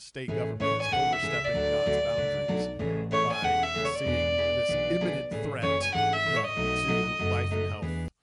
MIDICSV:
0, 0, Header, 1, 4, 480
1, 0, Start_track
1, 0, Key_signature, 3, "major"
1, 0, Tempo, 314465
1, 424, Time_signature, 4, 2, 24, 8
1, 12336, End_track
2, 0, Start_track
2, 0, Title_t, "Fiddle"
2, 0, Program_c, 0, 110
2, 931, Note_on_c, 0, 73, 84
2, 1200, Note_off_c, 0, 73, 0
2, 1238, Note_on_c, 0, 80, 96
2, 1410, Note_on_c, 0, 78, 99
2, 1433, Note_off_c, 0, 80, 0
2, 1713, Note_on_c, 0, 76, 91
2, 1736, Note_off_c, 0, 78, 0
2, 2197, Note_on_c, 0, 74, 90
2, 2220, Note_off_c, 0, 76, 0
2, 4102, Note_off_c, 0, 74, 0
2, 4767, Note_on_c, 0, 73, 91
2, 5038, Note_off_c, 0, 73, 0
2, 5060, Note_on_c, 0, 80, 99
2, 5252, Note_on_c, 0, 78, 98
2, 5275, Note_off_c, 0, 80, 0
2, 5538, Note_on_c, 0, 76, 103
2, 5561, Note_off_c, 0, 78, 0
2, 5874, Note_on_c, 0, 73, 60
2, 5897, Note_off_c, 0, 76, 0
2, 6023, Note_on_c, 0, 74, 89
2, 6046, Note_off_c, 0, 73, 0
2, 7935, Note_off_c, 0, 74, 0
2, 8578, Note_on_c, 0, 73, 81
2, 8863, Note_off_c, 0, 73, 0
2, 8883, Note_on_c, 0, 80, 88
2, 9050, Note_off_c, 0, 80, 0
2, 9062, Note_on_c, 0, 78, 91
2, 9354, Note_on_c, 0, 76, 101
2, 9377, Note_off_c, 0, 78, 0
2, 9707, Note_on_c, 0, 73, 64
2, 9730, Note_off_c, 0, 76, 0
2, 9826, Note_on_c, 0, 75, 94
2, 9849, Note_off_c, 0, 73, 0
2, 11757, Note_off_c, 0, 75, 0
2, 12336, End_track
3, 0, Start_track
3, 0, Title_t, "Steel-string acoustic guitar"
3, 0, Program_c, 1, 25
3, 431, Note_on_c, 1, 49, 51
3, 433, Note_on_c, 1, 52, 54
3, 441, Note_on_c, 1, 57, 61
3, 446, Note_on_c, 1, 68, 60
3, 448, Note_on_c, 1, 61, 61
3, 745, Note_off_c, 1, 49, 0
3, 746, Note_off_c, 1, 52, 0
3, 750, Note_off_c, 1, 57, 0
3, 753, Note_off_c, 1, 68, 0
3, 754, Note_off_c, 1, 61, 0
3, 912, Note_on_c, 1, 52, 74
3, 915, Note_on_c, 1, 49, 74
3, 922, Note_on_c, 1, 61, 79
3, 925, Note_on_c, 1, 57, 70
3, 927, Note_on_c, 1, 68, 73
3, 1082, Note_off_c, 1, 52, 0
3, 1083, Note_off_c, 1, 49, 0
3, 1087, Note_off_c, 1, 61, 0
3, 1088, Note_off_c, 1, 57, 0
3, 1089, Note_off_c, 1, 68, 0
3, 1386, Note_on_c, 1, 49, 54
3, 1393, Note_on_c, 1, 52, 51
3, 1395, Note_on_c, 1, 57, 58
3, 1404, Note_on_c, 1, 61, 59
3, 1406, Note_on_c, 1, 68, 63
3, 1703, Note_off_c, 1, 49, 0
3, 1706, Note_off_c, 1, 52, 0
3, 1707, Note_off_c, 1, 57, 0
3, 1712, Note_off_c, 1, 61, 0
3, 1713, Note_off_c, 1, 68, 0
3, 1871, Note_on_c, 1, 49, 64
3, 1873, Note_on_c, 1, 52, 58
3, 1882, Note_on_c, 1, 57, 72
3, 1882, Note_on_c, 1, 61, 72
3, 1886, Note_on_c, 1, 68, 73
3, 2041, Note_off_c, 1, 49, 0
3, 2042, Note_off_c, 1, 52, 0
3, 2046, Note_off_c, 1, 61, 0
3, 2047, Note_off_c, 1, 57, 0
3, 2049, Note_off_c, 1, 68, 0
3, 2355, Note_on_c, 1, 50, 51
3, 2363, Note_on_c, 1, 54, 58
3, 2365, Note_on_c, 1, 62, 56
3, 2370, Note_on_c, 1, 57, 66
3, 2375, Note_on_c, 1, 66, 65
3, 2667, Note_off_c, 1, 50, 0
3, 2671, Note_off_c, 1, 54, 0
3, 2672, Note_off_c, 1, 62, 0
3, 2675, Note_off_c, 1, 57, 0
3, 2677, Note_off_c, 1, 66, 0
3, 2833, Note_on_c, 1, 50, 73
3, 2837, Note_on_c, 1, 54, 78
3, 2841, Note_on_c, 1, 57, 84
3, 2850, Note_on_c, 1, 66, 86
3, 2851, Note_on_c, 1, 62, 85
3, 3002, Note_off_c, 1, 50, 0
3, 3004, Note_off_c, 1, 54, 0
3, 3006, Note_off_c, 1, 57, 0
3, 3011, Note_off_c, 1, 62, 0
3, 3011, Note_off_c, 1, 66, 0
3, 3315, Note_on_c, 1, 54, 53
3, 3317, Note_on_c, 1, 50, 54
3, 3319, Note_on_c, 1, 57, 53
3, 3328, Note_on_c, 1, 66, 59
3, 3330, Note_on_c, 1, 62, 53
3, 3628, Note_off_c, 1, 50, 0
3, 3628, Note_off_c, 1, 54, 0
3, 3629, Note_off_c, 1, 57, 0
3, 3634, Note_off_c, 1, 66, 0
3, 3635, Note_off_c, 1, 62, 0
3, 3783, Note_on_c, 1, 50, 65
3, 3790, Note_on_c, 1, 54, 69
3, 3792, Note_on_c, 1, 57, 73
3, 3800, Note_on_c, 1, 62, 79
3, 3800, Note_on_c, 1, 66, 72
3, 3958, Note_off_c, 1, 50, 0
3, 3961, Note_off_c, 1, 54, 0
3, 3962, Note_off_c, 1, 57, 0
3, 3966, Note_off_c, 1, 62, 0
3, 3966, Note_off_c, 1, 66, 0
3, 4260, Note_on_c, 1, 49, 53
3, 4269, Note_on_c, 1, 52, 58
3, 4272, Note_on_c, 1, 57, 56
3, 4273, Note_on_c, 1, 61, 53
3, 4281, Note_on_c, 1, 68, 65
3, 4580, Note_off_c, 1, 49, 0
3, 4584, Note_off_c, 1, 52, 0
3, 4586, Note_off_c, 1, 57, 0
3, 4587, Note_off_c, 1, 61, 0
3, 4591, Note_off_c, 1, 68, 0
3, 4743, Note_on_c, 1, 49, 77
3, 4746, Note_on_c, 1, 52, 76
3, 4757, Note_on_c, 1, 57, 72
3, 4758, Note_on_c, 1, 61, 81
3, 4767, Note_on_c, 1, 68, 74
3, 4918, Note_off_c, 1, 49, 0
3, 4919, Note_off_c, 1, 52, 0
3, 4924, Note_off_c, 1, 57, 0
3, 4925, Note_off_c, 1, 61, 0
3, 4930, Note_off_c, 1, 68, 0
3, 5237, Note_on_c, 1, 52, 53
3, 5238, Note_on_c, 1, 49, 53
3, 5242, Note_on_c, 1, 57, 62
3, 5242, Note_on_c, 1, 61, 52
3, 5245, Note_on_c, 1, 68, 56
3, 5548, Note_off_c, 1, 52, 0
3, 5549, Note_off_c, 1, 49, 0
3, 5551, Note_off_c, 1, 57, 0
3, 5551, Note_off_c, 1, 61, 0
3, 5553, Note_off_c, 1, 68, 0
3, 5717, Note_on_c, 1, 49, 70
3, 5724, Note_on_c, 1, 57, 67
3, 5729, Note_on_c, 1, 52, 74
3, 5735, Note_on_c, 1, 61, 69
3, 5735, Note_on_c, 1, 68, 64
3, 5884, Note_off_c, 1, 49, 0
3, 5888, Note_off_c, 1, 57, 0
3, 5891, Note_off_c, 1, 52, 0
3, 5893, Note_off_c, 1, 68, 0
3, 5894, Note_off_c, 1, 61, 0
3, 6190, Note_on_c, 1, 52, 56
3, 6203, Note_on_c, 1, 59, 49
3, 6209, Note_on_c, 1, 68, 68
3, 6210, Note_on_c, 1, 62, 61
3, 6505, Note_off_c, 1, 52, 0
3, 6511, Note_off_c, 1, 59, 0
3, 6514, Note_off_c, 1, 68, 0
3, 6515, Note_off_c, 1, 62, 0
3, 6680, Note_on_c, 1, 52, 69
3, 6685, Note_on_c, 1, 59, 79
3, 6691, Note_on_c, 1, 62, 73
3, 6696, Note_on_c, 1, 68, 84
3, 6846, Note_off_c, 1, 52, 0
3, 6849, Note_off_c, 1, 59, 0
3, 6852, Note_off_c, 1, 62, 0
3, 6854, Note_off_c, 1, 68, 0
3, 7148, Note_on_c, 1, 52, 52
3, 7159, Note_on_c, 1, 59, 61
3, 7160, Note_on_c, 1, 62, 59
3, 7163, Note_on_c, 1, 68, 56
3, 7464, Note_off_c, 1, 52, 0
3, 7469, Note_off_c, 1, 59, 0
3, 7470, Note_off_c, 1, 62, 0
3, 7472, Note_off_c, 1, 68, 0
3, 7641, Note_on_c, 1, 52, 65
3, 7649, Note_on_c, 1, 62, 78
3, 7650, Note_on_c, 1, 59, 70
3, 7655, Note_on_c, 1, 68, 68
3, 7807, Note_off_c, 1, 52, 0
3, 7811, Note_off_c, 1, 59, 0
3, 7811, Note_off_c, 1, 62, 0
3, 7813, Note_off_c, 1, 68, 0
3, 8113, Note_on_c, 1, 49, 49
3, 8117, Note_on_c, 1, 57, 57
3, 8118, Note_on_c, 1, 52, 56
3, 8123, Note_on_c, 1, 61, 57
3, 8129, Note_on_c, 1, 68, 60
3, 8426, Note_off_c, 1, 49, 0
3, 8428, Note_off_c, 1, 57, 0
3, 8429, Note_off_c, 1, 52, 0
3, 8432, Note_off_c, 1, 61, 0
3, 8435, Note_off_c, 1, 68, 0
3, 8577, Note_on_c, 1, 52, 69
3, 8579, Note_on_c, 1, 49, 75
3, 8585, Note_on_c, 1, 57, 72
3, 8593, Note_on_c, 1, 61, 83
3, 8593, Note_on_c, 1, 68, 82
3, 8755, Note_off_c, 1, 49, 0
3, 8755, Note_off_c, 1, 52, 0
3, 8759, Note_off_c, 1, 57, 0
3, 8762, Note_off_c, 1, 61, 0
3, 8762, Note_off_c, 1, 68, 0
3, 9064, Note_on_c, 1, 49, 54
3, 9072, Note_on_c, 1, 52, 53
3, 9072, Note_on_c, 1, 57, 55
3, 9080, Note_on_c, 1, 61, 52
3, 9083, Note_on_c, 1, 68, 61
3, 9382, Note_off_c, 1, 49, 0
3, 9386, Note_off_c, 1, 52, 0
3, 9386, Note_off_c, 1, 57, 0
3, 9390, Note_off_c, 1, 61, 0
3, 9392, Note_off_c, 1, 68, 0
3, 9552, Note_on_c, 1, 49, 62
3, 9556, Note_on_c, 1, 57, 67
3, 9557, Note_on_c, 1, 52, 69
3, 9562, Note_on_c, 1, 61, 75
3, 9567, Note_on_c, 1, 68, 71
3, 9722, Note_off_c, 1, 49, 0
3, 9724, Note_off_c, 1, 57, 0
3, 9725, Note_off_c, 1, 52, 0
3, 9727, Note_off_c, 1, 61, 0
3, 9730, Note_off_c, 1, 68, 0
3, 10013, Note_on_c, 1, 47, 59
3, 10022, Note_on_c, 1, 57, 56
3, 10024, Note_on_c, 1, 54, 56
3, 10027, Note_on_c, 1, 63, 56
3, 10037, Note_on_c, 1, 66, 57
3, 10337, Note_off_c, 1, 47, 0
3, 10341, Note_off_c, 1, 57, 0
3, 10342, Note_off_c, 1, 54, 0
3, 10344, Note_off_c, 1, 63, 0
3, 10348, Note_off_c, 1, 66, 0
3, 10501, Note_on_c, 1, 47, 73
3, 10506, Note_on_c, 1, 54, 73
3, 10508, Note_on_c, 1, 57, 73
3, 10515, Note_on_c, 1, 63, 77
3, 10517, Note_on_c, 1, 66, 81
3, 10676, Note_off_c, 1, 47, 0
3, 10679, Note_off_c, 1, 54, 0
3, 10680, Note_off_c, 1, 57, 0
3, 10683, Note_off_c, 1, 63, 0
3, 10685, Note_off_c, 1, 66, 0
3, 10972, Note_on_c, 1, 47, 58
3, 10979, Note_on_c, 1, 54, 51
3, 10985, Note_on_c, 1, 57, 57
3, 10989, Note_on_c, 1, 63, 61
3, 10991, Note_on_c, 1, 66, 64
3, 11296, Note_off_c, 1, 47, 0
3, 11300, Note_off_c, 1, 54, 0
3, 11303, Note_off_c, 1, 57, 0
3, 11305, Note_off_c, 1, 63, 0
3, 11306, Note_off_c, 1, 66, 0
3, 11459, Note_on_c, 1, 47, 62
3, 11465, Note_on_c, 1, 54, 72
3, 11470, Note_on_c, 1, 57, 61
3, 11477, Note_on_c, 1, 63, 67
3, 11477, Note_on_c, 1, 66, 66
3, 11635, Note_off_c, 1, 47, 0
3, 11638, Note_off_c, 1, 54, 0
3, 11641, Note_off_c, 1, 57, 0
3, 11644, Note_off_c, 1, 63, 0
3, 11645, Note_off_c, 1, 66, 0
3, 11944, Note_on_c, 1, 52, 58
3, 11944, Note_on_c, 1, 59, 57
3, 11947, Note_on_c, 1, 62, 55
3, 11961, Note_on_c, 1, 68, 66
3, 12262, Note_off_c, 1, 52, 0
3, 12262, Note_off_c, 1, 59, 0
3, 12264, Note_off_c, 1, 62, 0
3, 12271, Note_off_c, 1, 68, 0
3, 12336, End_track
4, 0, Start_track
4, 0, Title_t, "Upright bass"
4, 0, Program_c, 2, 32
4, 427, Note_on_c, 2, 33, 85
4, 810, Note_off_c, 2, 33, 0
4, 919, Note_on_c, 2, 33, 86
4, 1320, Note_off_c, 2, 33, 0
4, 1399, Note_on_c, 2, 35, 83
4, 1801, Note_off_c, 2, 35, 0
4, 1870, Note_on_c, 2, 37, 80
4, 2276, Note_off_c, 2, 37, 0
4, 2346, Note_on_c, 2, 38, 85
4, 2729, Note_off_c, 2, 38, 0
4, 2833, Note_on_c, 2, 38, 80
4, 3237, Note_off_c, 2, 38, 0
4, 3304, Note_on_c, 2, 37, 74
4, 3712, Note_off_c, 2, 37, 0
4, 3788, Note_on_c, 2, 35, 77
4, 4194, Note_off_c, 2, 35, 0
4, 4260, Note_on_c, 2, 33, 91
4, 5030, Note_off_c, 2, 33, 0
4, 5224, Note_on_c, 2, 28, 78
4, 5992, Note_off_c, 2, 28, 0
4, 6187, Note_on_c, 2, 28, 97
4, 6954, Note_off_c, 2, 28, 0
4, 7151, Note_on_c, 2, 35, 80
4, 7917, Note_off_c, 2, 35, 0
4, 8107, Note_on_c, 2, 33, 88
4, 8490, Note_off_c, 2, 33, 0
4, 8589, Note_on_c, 2, 30, 80
4, 8995, Note_off_c, 2, 30, 0
4, 9075, Note_on_c, 2, 32, 83
4, 9479, Note_off_c, 2, 32, 0
4, 9540, Note_on_c, 2, 33, 79
4, 9950, Note_off_c, 2, 33, 0
4, 10024, Note_on_c, 2, 35, 94
4, 10792, Note_off_c, 2, 35, 0
4, 10983, Note_on_c, 2, 30, 77
4, 11752, Note_off_c, 2, 30, 0
4, 11937, Note_on_c, 2, 40, 86
4, 12336, Note_off_c, 2, 40, 0
4, 12336, End_track
0, 0, End_of_file